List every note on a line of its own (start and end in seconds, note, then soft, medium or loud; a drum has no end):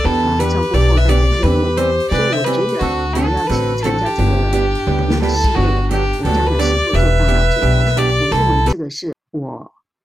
0.04 0.60 E2 medium
0.04 0.27 E3 medium
0.04 0.27 B3 medium
0.04 0.27 D4 medium
0.04 0.41 E4 medium
0.04 0.27 G4 medium
0.04 0.41 A4 medium
0.39 0.51 E3 medium
0.39 0.51 B3 medium
0.39 0.51 D4 medium
0.39 0.74 G4 medium
0.39 0.52 G4 medium
0.39 0.76 B4 medium
0.39 closed hi-hat medium
0.62 open hi-hat soft
0.74 1.29 B1 medium
0.74 0.96 E3 medium
0.74 0.96 B3 medium
0.74 0.96 D4 medium
0.74 0.98 G4 medium
0.74 0.96 G4 medium
0.74 0.99 D5 loud
0.74 open hi-hat soft
0.96 1.10 B4 medium
0.96 1.11 E5 loud
1.08 1.20 E3 medium
1.08 1.20 B3 medium
1.08 1.20 D4 medium
1.08 1.43 G4 medium
1.08 1.20 G4 medium
1.08 1.45 D5 loud
1.08 closed hi-hat medium
1.31 snare soft
1.43 1.98 E2 medium
1.43 1.65 E3 soft
1.43 1.66 G3 medium
1.43 1.66 C4 medium
1.43 1.66 E4 medium
1.43 1.78 G4 medium
1.43 1.79 B4 loud
1.43 1.66 B4 medium
1.43 open hi-hat soft
1.77 1.89 E3 medium
1.77 1.89 G3 medium
1.77 1.89 C4 medium
1.77 1.89 E4 medium
1.77 2.12 G4 medium
1.77 1.89 B4 medium
1.77 2.10 C5 medium
1.77 closed hi-hat soft
2.00 open hi-hat soft
2.10 2.67 C3 medium
2.10 2.34 E3 medium
2.10 2.34 G3 medium
2.10 2.34 C4 medium
2.10 2.34 E4 medium
2.10 2.34 B4 medium
2.10 2.35 B4 medium
2.10 2.34 D5 loud
2.10 open hi-hat soft
2.33 2.48 C5 medium
2.33 2.46 E5 loud
2.44 2.58 E3 medium
2.44 2.58 G3 medium
2.44 2.58 C4 medium
2.44 2.58 E4 medium
2.44 2.82 G4 medium
2.44 2.81 B4 medium
2.44 2.58 B4 medium
2.44 closed hi-hat medium
2.69 open hi-hat soft
2.79 3.36 D2 medium
2.79 3.03 D3 medium
2.79 3.03 A3 medium
2.79 3.03 C4 medium
2.79 3.14 D4 medium
2.79 3.15 F#4 medium
2.79 3.03 F#4 medium
2.79 3.04 A4 medium
2.79 open hi-hat soft
3.13 3.27 D3 medium
3.13 3.27 A3 medium
3.13 3.27 C4 medium
3.13 3.51 D4 medium
3.13 3.27 F#4 medium
3.13 3.49 A4 medium
3.13 3.28 A4 medium
3.13 closed hi-hat medium
3.37 open hi-hat soft
3.47 4.04 A1 medium
3.47 3.72 D3 medium
3.47 3.72 A3 medium
3.47 3.72 C4 medium
3.47 3.85 F#4 medium
3.47 3.72 F#4 medium
3.47 3.72 A4 medium
3.47 3.84 B4 medium
3.47 open hi-hat soft
3.83 3.96 D3 medium
3.83 3.96 A3 medium
3.83 3.96 C4 medium
3.83 4.06 D4 medium
3.83 3.96 F#4 medium
3.83 4.07 A4 medium
3.83 3.96 A4 medium
3.83 closed hi-hat medium
4.06 5.21 D4 medium
4.06 5.21 G4 medium
4.06 open hi-hat soft
4.18 4.73 G1 medium
4.18 4.41 G3 medium
4.18 4.41 B3 medium
4.18 4.41 E4 medium
4.18 4.41 G4 medium
4.18 open hi-hat soft
4.52 4.64 G3 medium
4.52 4.65 B3 medium
4.52 4.65 E4 medium
4.52 4.65 G4 medium
4.52 closed hi-hat medium
4.75 open hi-hat soft
4.87 5.42 D2 medium
4.87 5.09 G3 medium
4.87 5.09 B3 medium
4.87 5.10 E4 medium
4.87 5.10 G4 medium
4.87 mid tom soft
4.99 mid tom medium
5.10 snare medium
5.22 5.33 G3 medium
5.22 5.34 B3 medium
5.22 5.34 E4 medium
5.22 5.58 E4 medium
5.22 5.34 G4 medium
5.22 5.57 A4 medium
5.22 snare medium
5.44 kick medium
5.44 crash medium
5.55 6.11 G1 medium
5.55 5.78 D3 medium
5.55 5.78 F#3 medium
5.55 5.78 B3 medium
5.55 5.91 D4 medium
5.55 5.79 D4 medium
5.55 5.90 F#4 medium
5.55 5.79 G4 medium
5.91 6.02 D3 medium
5.91 6.02 F#3 medium
5.91 6.03 B3 medium
5.91 6.03 D4 medium
5.91 6.23 D4 medium
5.91 6.23 G4 medium
5.91 6.03 G4 medium
5.91 closed hi-hat soft
6.13 open hi-hat soft
6.24 6.80 D2 medium
6.24 6.47 D3 medium
6.24 6.47 F#3 medium
6.24 6.47 B3 medium
6.24 6.48 D4 medium
6.24 6.51 F#4 medium
6.24 6.48 G4 medium
6.24 6.49 A4 medium
6.24 open hi-hat soft
6.47 6.61 G4 medium
6.47 6.61 B4 medium
6.59 6.71 D3 medium
6.59 6.71 F#3 medium
6.59 6.71 B3 medium
6.59 6.71 D4 medium
6.59 6.71 G4 medium
6.59 6.98 G4 medium
6.59 6.96 D5 loud
6.59 closed hi-hat medium
6.93 7.49 E1 medium
6.93 7.16 E3 medium
6.93 7.16 B3 medium
6.93 7.16 D4 medium
6.93 7.16 G4 medium
6.93 8.00 B4 medium
6.93 8.00 E5 loud
6.93 open hi-hat soft
7.28 7.40 E3 medium
7.28 7.40 B3 medium
7.28 7.40 D4 medium
7.28 7.40 G4 medium
7.28 closed hi-hat soft
7.51 open hi-hat soft
7.61 8.18 B1 medium
7.61 7.84 E3 medium
7.61 7.84 B3 medium
7.61 7.84 D4 medium
7.61 7.85 G4 medium
7.61 open hi-hat soft
7.85 snare soft
7.96 8.09 E3 medium
7.96 8.09 B3 medium
7.96 8.09 D4 medium
7.96 8.09 G4 medium
7.96 8.34 G4 medium
7.96 8.33 D5 loud
7.96 closed hi-hat medium
8.31 8.73 C2 medium
8.31 8.54 C3 medium
8.31 8.54 E3 medium
8.31 8.54 A3 medium
8.31 8.54 E4 medium
8.31 8.68 E4 medium
8.31 8.69 A4 loud
8.31 8.54 A4 medium
8.31 open hi-hat soft
8.66 8.73 C3 medium
8.66 8.73 E3 medium
8.66 8.73 A3 medium
8.66 8.73 E4 medium
8.66 8.73 G4 medium
8.66 8.73 A4 medium
8.66 8.73 B4 loud
8.66 closed hi-hat medium